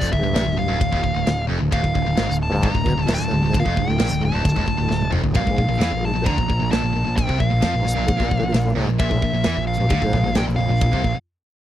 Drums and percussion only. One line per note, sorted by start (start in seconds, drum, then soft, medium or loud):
0.01 kick medium
0.13 kick medium
0.36 snare loud
0.36 ride bell medium
0.81 kick loud
0.81 ride bell medium
0.93 kick medium
1.04 kick medium
1.27 snare loud
1.27 ride bell medium
1.72 kick loud
1.72 ride bell medium
1.84 kick medium
1.95 kick medium
2.17 snare loud
2.17 ride bell medium
2.63 kick loud
2.63 ride bell medium
2.75 kick medium
2.86 kick medium
3.08 snare loud
3.08 ride bell medium
3.54 kick loud
3.54 ride bell medium
3.66 kick medium
3.77 kick medium
4.00 snare loud
4.00 ride bell medium
4.45 kick loud
4.45 ride bell medium
4.56 kick medium
4.68 kick medium
4.91 snare medium
5.01 high tom medium
5.13 mid tom medium
5.24 floor tom medium
5.35 kick loud
5.35 ride bell medium
5.47 kick medium
5.58 kick medium
5.81 snare loud
5.81 ride bell medium
6.26 kick loud
6.26 ride bell medium
6.38 kick medium
6.50 kick medium
6.73 snare loud
6.73 ride bell medium
7.18 kick loud
7.18 ride bell medium
7.29 kick medium
7.40 kick medium
7.62 snare loud
7.62 ride bell medium
8.08 kick loud
8.08 ride bell medium
8.20 kick medium
8.31 kick medium
8.54 snare loud
8.54 ride bell medium
8.99 kick loud
8.99 ride bell medium
9.11 kick medium
9.22 kick medium
9.44 snare loud
9.44 ride bell medium
9.90 kick loud
9.90 ride bell medium
10.02 kick medium
10.13 kick medium
10.35 snare loud
10.35 ride bell medium
10.81 kick loud
10.81 ride bell medium
10.93 kick medium
11.04 kick medium